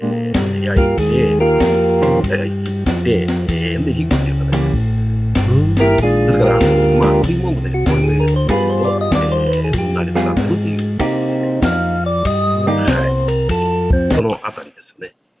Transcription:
Already playing: tonewheel organ A#2, hollow-body jazz guitar G4
0.34 tonewheel organ G2, kick, snare, hi-hat pedal, ride
0.76 tonewheel organ A#3 F4 G4 A#4, kick, ride
0.97 tonewheel organ D#2 G#3 G#4, kick, ride
1.40 tonewheel organ A#3 F4 G4 A#4
1.60 tonewheel organ F2, kick, snare, hi-hat pedal, ride
2.01 hollow-body jazz guitar D#3 C#4 G4 C5, ride
2.23 tonewheel organ G2, kick, ride
2.65 ride
2.86 tonewheel organ F2, kick, snare, hi-hat pedal, ride
3.28 snare, ride
3.48 tonewheel organ E2, kick, ride
4.11 tonewheel organ C#2, kick, snare, hi-hat pedal, ride
4.52 hollow-body jazz guitar E3 A#3 C#4 G4, ride
4.74 tonewheel organ A1, kick
5.35 tonewheel organ G1, kick, snare, hi-hat pedal, ride
5.77 tonewheel organ A#3 A#4, snare, ride
5.81 tonewheel organ E4 G4
5.98 tonewheel organ A#1, kick, ride
6.03 tonewheel organ G#3 D4 F4 G#4
6.44 tonewheel organ A#3 F4 G4 A#4
6.61 tonewheel organ D2, kick, snare, hi-hat pedal, ride
7.02 hollow-body jazz guitar G#3 D4 G4, ride
7.24 tonewheel organ C2, kick, ride
7.74 tonewheel organ F#4
7.86 tonewheel organ D2, kick, snare, hi-hat pedal, ride
7.91 tonewheel organ G4
8.04 tonewheel organ G#4
8.20 tonewheel organ A#4
8.28 ride
8.36 tonewheel organ C5
8.49 tonewheel organ G2 B4, hollow-body jazz guitar G3 B3 F4 G#4, kick, ride
8.70 tonewheel organ C5
8.85 tonewheel organ D5
9.01 tonewheel organ D#5
9.11 tonewheel organ D#2 D5, kick, snare, hi-hat pedal, ride
9.32 tonewheel organ C5
9.47 tonewheel organ B4
9.53 ride
9.64 tonewheel organ G#4
9.73 tonewheel organ F2, kick, ride
9.79 tonewheel organ G4
10.16 hollow-body jazz guitar G3 B3 F4 G#4, snare
10.37 tonewheel organ G#2, kick, snare, hi-hat pedal, ride
10.79 ride
10.99 tonewheel organ C3, hollow-body jazz guitar A#3 D#4 G4, kick, ride
11.62 tonewheel organ F2 F5, kick, snare, hi-hat pedal, ride
12.06 tonewheel organ D5
12.25 tonewheel organ G2 D#5, kick, ride
12.67 hollow-body jazz guitar A#3 D#4 G4, tonewheel organ D5
12.87 tonewheel organ C2 C5, kick, snare, hi-hat pedal, ride
13.28 tonewheel organ A#4, ride
13.49 tonewheel organ F2 A4, kick, ride
13.91 tonewheel organ C4, kick
14.11 tonewheel organ D#2 D#4, kick, snare, hi-hat pedal, ride

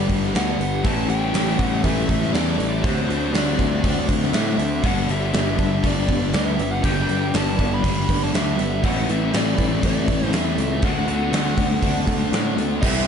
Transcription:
Already playing: overdriven electric guitar G2 D3 G3 B3 D4, distorted electric guitar G2 D3 G3, twelve-string acoustic guitar D4, ambient pad G4 D5 F#5 B5
0.09 picked electric bass G1, twelve-string acoustic guitar B3, kick, open hi-hat
0.23 snare
0.34 picked electric bass D2, twelve-string acoustic guitar D4, lead electric guitar F#5, snare, open hi-hat
0.59 picked electric bass G1, twelve-string acoustic guitar B3, open hi-hat
0.83 picked electric bass A1, overdriven electric guitar A2 E3 G3 C#4 E4, distorted electric guitar A2 E3 A3, clean electric guitar D3, twelve-string acoustic guitar E3, ambient pad E5 A5 D6, lead electric guitar A5, kick, open hi-hat
1.08 picked electric bass A1, lead electric guitar G5, open hi-hat
1.33 picked electric bass A1, twelve-string acoustic guitar E3, snare, open hi-hat
1.59 picked electric bass A1, lead electric guitar F#5, kick, open hi-hat
1.83 picked electric bass A1, distorted electric guitar A2 E3 A3, twelve-string acoustic guitar E3, lead electric guitar E5, kick, open hi-hat
2.08 picked electric bass A1, twelve-string acoustic guitar A3, kick, open hi-hat
2.23 snare
2.34 picked electric bass E2, lead electric guitar D5, snare, open hi-hat
2.58 picked electric bass A1, twelve-string acoustic guitar A3, open hi-hat
2.83 picked electric bass D2, overdriven electric guitar D3 A3 C4 F#4, distorted electric guitar D3 A3 D4, twelve-string acoustic guitar F#3, ambient pad C5 F#5 A5, lead electric guitar C5, kick, open hi-hat
3.08 picked electric bass D2, open hi-hat
3.33 picked electric bass D2, twelve-string acoustic guitar F#3, lead electric guitar D5, snare, open hi-hat
3.58 picked electric bass D2, twelve-string acoustic guitar C4, kick, open hi-hat
3.83 picked electric bass D2, distorted electric guitar D3 A3 D4, twelve-string acoustic guitar F#3, kick, open hi-hat
4.08 picked electric bass D2, twelve-string acoustic guitar A3, kick, open hi-hat
4.23 snare
4.33 picked electric bass A2, twelve-string acoustic guitar C4, lead electric guitar E5, snare, open hi-hat
4.58 picked electric bass D2, twelve-string acoustic guitar A3, open hi-hat
4.82 picked electric bass G1, overdriven electric guitar G2 D3 G3 B3 D4, distorted electric guitar G2 D3 G3, ambient pad B4 D5 G5, lead electric guitar F#5, kick, open hi-hat
5.09 picked electric bass G1, lead electric guitar E5, open hi-hat
5.34 picked electric bass G1, snare, open hi-hat
5.59 picked electric bass G1, twelve-string acoustic guitar D4, kick, open hi-hat
5.83 picked electric bass G1, distorted electric guitar G2 D3 G3, lead electric guitar D5, kick, open hi-hat
6.08 picked electric bass G1, twelve-string acoustic guitar B3, kick, open hi-hat
6.33 picked electric bass D2, twelve-string acoustic guitar D4, lead electric guitar E5, snare, open hi-hat
6.59 picked electric bass G1, twelve-string acoustic guitar B3, open hi-hat
6.71 lead electric guitar F#5
6.81 picked electric bass G1, overdriven electric guitar G2 D3 G3 B3 D4, distorted electric guitar G2 D3, lead electric guitar G5, kick, open hi-hat
6.86 distorted electric guitar G3
7.09 picked electric bass G1, open hi-hat
7.34 picked electric bass G1, lead electric guitar A5, snare, open hi-hat
7.59 picked electric bass G1, twelve-string acoustic guitar D4, kick, open hi-hat
7.74 lead electric guitar B5
7.83 picked electric bass G1, distorted electric guitar G2 D3 G3, kick, open hi-hat
8.09 picked electric bass G1, twelve-string acoustic guitar B3, kick, open hi-hat
8.23 lead electric guitar A5, snare
8.33 picked electric bass D2, twelve-string acoustic guitar D4, lead electric guitar E5, snare, open hi-hat
8.59 picked electric bass G1, twelve-string acoustic guitar B3, open hi-hat
8.83 picked electric bass A1, overdriven electric guitar A2 E3 G3 C#4 E4, distorted electric guitar A2 E3 A3, clean electric guitar D3, twelve-string acoustic guitar E3, ambient pad A4 E5, lead electric guitar F#5, kick, open hi-hat
9.09 picked electric bass A1, lead electric guitar E5, open hi-hat
9.33 picked electric bass A1, twelve-string acoustic guitar E3, lead electric guitar D5, snare, open hi-hat
9.58 picked electric bass A1, kick, open hi-hat
9.83 picked electric bass A1, distorted electric guitar A2 E3 A3, twelve-string acoustic guitar E3, lead electric guitar D5, kick, open hi-hat
10.08 picked electric bass A1, twelve-string acoustic guitar A3, kick, open hi-hat
10.22 snare
10.33 picked electric bass E2, lead electric guitar E5, snare, open hi-hat
10.58 picked electric bass C#2, twelve-string acoustic guitar A3, open hi-hat
10.82 picked electric bass D2, distorted electric guitar D3 A3 D4, overdriven electric guitar D3 A3 C4 F#4, twelve-string acoustic guitar A3, ambient pad D5 F#5 C6, lead electric guitar F#5, kick, open hi-hat
11.07 picked electric bass D2, open hi-hat
11.32 picked electric bass D2, twelve-string acoustic guitar A3, snare, open hi-hat
11.57 picked electric bass D2, twelve-string acoustic guitar C4, kick, open hi-hat
11.82 picked electric bass D2, distorted electric guitar D3 A3 D4, twelve-string acoustic guitar A3, kick, open hi-hat
12.07 picked electric bass D2, twelve-string acoustic guitar A3, kick, open hi-hat
12.32 picked electric bass A2, twelve-string acoustic guitar C4, snare, open hi-hat
12.57 picked electric bass D2, twelve-string acoustic guitar A3, open hi-hat
12.81 picked electric bass C2, distorted electric guitar C3 G3 C4, overdriven electric guitar C3 G3 C4 E4 G4, clean electric guitar E3 D4, twelve-string acoustic guitar E3, ambient pad G4 D5 E5 C6, lead electric guitar E5, kick, crash, tambourine

